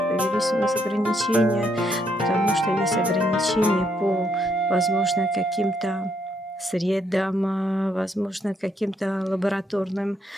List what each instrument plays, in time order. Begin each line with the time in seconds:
Already playing: kora F3 C4 D#4 F4 G4 A4, flute D5
0.19 kora C4, flute C5, shaker
0.33 kora F4
0.62 kora C4
0.76 kora C5, shaker
1.05 kora F4, shaker
1.20 kora C5
1.33 kora A#2, shaker
1.50 shaker
1.63 kora D#5, shaker
1.77 kora F3 F5, shaker
1.91 kora D5, shaker
2.05 kora C5, shaker
2.19 kora F3 A#4, flute G5, shaker
2.34 kora A4
2.48 kora D#3 A#4, shaker
2.63 kora C5
2.77 kora A#4, flute F5
2.91 kora A#3 A4
3.05 kora A#4, shaker
3.09 flute D#5
3.20 kora C5, shaker
3.33 kora D#4 A#4
3.48 kora A4
3.62 kora F3 F4, flute F5, shaker
3.70 kora F5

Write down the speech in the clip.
Появились у нас ограничения, потому что есть ограничения по, возможно, каким-то средам, возможно, каким-то лабораторным